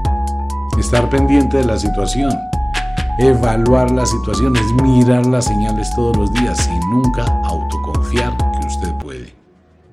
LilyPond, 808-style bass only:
\new Staff \with { instrumentName = "808-style bass" } { \clef bass \time 4/4 \key cis \phrygian \tempo 4 = 133 cis,4. cis,8 b,,8 cis,4. | d,,4 r8 d,,4 d,,8 d,8 d,,8 | b,,4. b,,4 b,4. | fis,,4 cis,8 fis,,8. cis,16 cis,8 r8 fis,,8 |
cis,4. cis,8 b,,8 cis,4. | }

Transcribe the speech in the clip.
Estar pendiente de la situación, evaluar las situaciones, mirar las señales todos los días y nunca autoconfiar que usted puede.